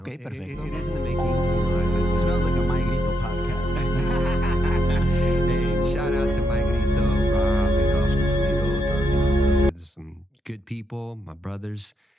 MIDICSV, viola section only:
0, 0, Header, 1, 2, 480
1, 0, Start_track
1, 0, Tempo, 689655
1, 360, Time_signature, 4, 2, 24, 8
1, 6746, End_track
2, 0, Start_track
2, 0, Title_t, "Viola section"
2, 0, Program_c, 0, 48
2, 358, Note_on_c, 0, 56, 27
2, 358, Note_on_c, 0, 65, 27
2, 2251, Note_off_c, 0, 56, 0
2, 2251, Note_off_c, 0, 65, 0
2, 2276, Note_on_c, 0, 56, 29
2, 2278, Note_on_c, 0, 65, 33
2, 4170, Note_off_c, 0, 56, 0
2, 4171, Note_off_c, 0, 65, 0
2, 4194, Note_on_c, 0, 65, 35
2, 4195, Note_on_c, 0, 56, 37
2, 6089, Note_off_c, 0, 56, 0
2, 6089, Note_off_c, 0, 65, 0
2, 6125, Note_on_c, 0, 65, 48
2, 6128, Note_on_c, 0, 56, 46
2, 6746, Note_off_c, 0, 56, 0
2, 6746, Note_off_c, 0, 65, 0
2, 6746, End_track
0, 0, End_of_file